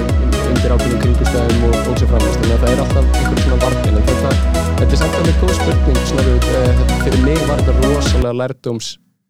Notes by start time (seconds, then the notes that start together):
0.09 C#2 E3 G#3 C#4 E4 C#5 E5, kick, closed hi-hat
0.32 C#2 G#3 C#4 E4 C#5 D#5, open hi-hat
0.44 closed hi-hat
0.56 C#2 G#3 C#4 E4 C#5 E5, kick, snare, closed hi-hat, high woodblock
0.79 C#2 G#3 C#4 E4 C#5 E5, open hi-hat
0.91 closed hi-hat
1.03 C#2 G#3 C#4 E4 C#5 D#5, kick, closed hi-hat
1.14 closed hi-hat
1.26 C#2 G#3 C#4 E4 C#5 F#5, open hi-hat, high woodblock
1.38 closed hi-hat
1.49 C#2 G#3 C#4 E4 C#5 E5, kick, snare, closed hi-hat
1.73 C#2 G#3 C#4 E4 C#5 E5, open hi-hat
1.85 closed hi-hat
1.96 B1 D#3 F#3 B3 D#4 B4 D#5, kick, closed hi-hat
2.20 B1 F#3 B3 D#4 B4 C#5, open hi-hat
2.32 closed hi-hat
2.43 B1 F#3 B3 D#4 B4 D#5, kick, snare, closed hi-hat, high woodblock
2.67 B1 F#3 B3 D#4 B4 D#5, open hi-hat
2.79 closed hi-hat
2.90 B1 F#3 B3 D#4 B4 C#5, kick, closed hi-hat
3.02 closed hi-hat
3.14 B1 F#3 B3 D#4 B4 F#5, open hi-hat
3.25 closed hi-hat, high woodblock
3.37 B1 F#3 B3 D#4 B4 D#5, kick, snare, closed hi-hat
3.49 high woodblock
3.61 B1 F#3 B3 D#4 B4 D#5, open hi-hat
3.72 closed hi-hat
3.84 E2 E3 G#3 B3 E4 B4 E5, kick, closed hi-hat
4.07 E2 G#3 B3 E4 B4 C#5, open hi-hat
4.19 closed hi-hat
4.31 E2 G#3 B3 E4 E5, kick, snare, closed hi-hat, high woodblock
4.43 closed hi-hat
4.54 E2 G#3 B3 E4 B4 E5, open hi-hat
4.66 closed hi-hat
4.78 E2 G#3 B3 E4 B4 C#5, kick, closed hi-hat
4.89 snare, closed hi-hat
5.01 E2 G#3 B3 E4 B4 C#5, open hi-hat, high woodblock
5.13 E2 G#3 B3 E4 B4 C#5, closed hi-hat
5.24 E2 G#3 B3 E4 B4 C#5, kick, snare, closed hi-hat
5.48 E2 G#3 B3 E4 B4 C#5, open hi-hat
5.60 E2 G#3 B3 E4 B4 F#5, closed hi-hat
5.71 B1 D#3 F#3 B3 D#4 D#5, kick, closed hi-hat
5.95 B1 F#3 B3 D#4 B4 C#5, open hi-hat, ride
6.07 closed hi-hat
6.18 B1 F#3 B3 D#4 D#5, kick, snare, closed hi-hat, high woodblock
6.42 B1 F#3 B3 D#4 B4 D#5, open hi-hat, ride
6.54 closed hi-hat
6.65 B1 F#3 B3 D#4 B4 C#5, kick, closed hi-hat
6.77 closed hi-hat
6.89 B1 F#3 B3 D#4 B4 F#5, open hi-hat, ride
7.00 closed hi-hat, high woodblock
7.12 B1 F#3 B3 D#4 B4 D#5, kick, snare, closed hi-hat
7.24 high woodblock
7.36 B1 F#3 B3 D#4 B4 D#5, open hi-hat, ride
7.47 closed hi-hat
7.59 C#2 E3 G#3 C#4 E4 C#5 E5, kick, closed hi-hat
7.82 C#2 G#3 C#4 E4 C#5 D#5, open hi-hat, ride
7.94 closed hi-hat
8.06 C#2 G#3 C#4 E4 C#5 E5, kick, snare, closed hi-hat, high woodblock